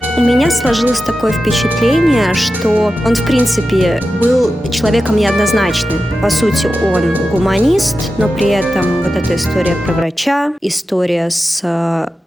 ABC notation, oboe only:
X:1
M:4/4
L:1/8
Q:1/4=143
K:Bb
V:1 name="Oboe"
_g3 e3 c d- | d c2 A B4- | B6 z2 | [K:Eb] z d2 B2 c2 _d- |
_d3 z4 z | z d2 B2 c2 _f |]